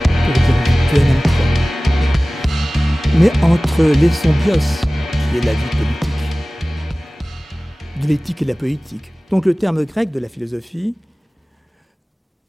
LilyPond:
<<
  \new Staff \with { instrumentName = "Fingered electric bass" } { \clef bass \time 4/4 \key cis \phrygian \tempo 4 = 101 e,,8 e,,8 e,,8 e,,8 e,,4 cis,4 | d,8 d,8 d,8 d,8 d,8 d,8 d,8 d,8 | d,8 d,8 d,8 d,8 d,4 ees,4 | e,,8 e,,8 e,,8 e,,8 e,,8 e,,8 e,,8 e,8 |
d,8 d,8 d,8 d,8 d,4 d,4 | }
  \new DrumStaff \with { instrumentName = "Drums" } \drummode { \time 4/4 <bd cymr>8 cymr8 cymr8 cymr8 <cymr sn>8 cymr8 cymr16 sn16 <bd cymr>8 | <cymc bd>8 cymr8 cymr8 cymr8 <cymr sn>8 cymr8 cymr16 sn16 cymr8 | <bd cymr>8 cymr8 cymr8 cymr8 <cymr sn>8 cymr8 cymr16 sn16 <bd cymr>8 | <cymc bd>8 cymr8 cymr8 cymr8 <cymr sn>8 cymr8 cymr16 sn16 cymr8 |
<bd cymr>8 cymr8 cymr8 cymr8 sn16 sn16 sn16 sn16 sn16 sn16 sn16 sn16 | }
>>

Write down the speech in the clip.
pour dire vie, il même trois. Mais entre l'esson bios, qui est la vie politique, de l'éthique et de la politique, donc le terme grec de la philosophie,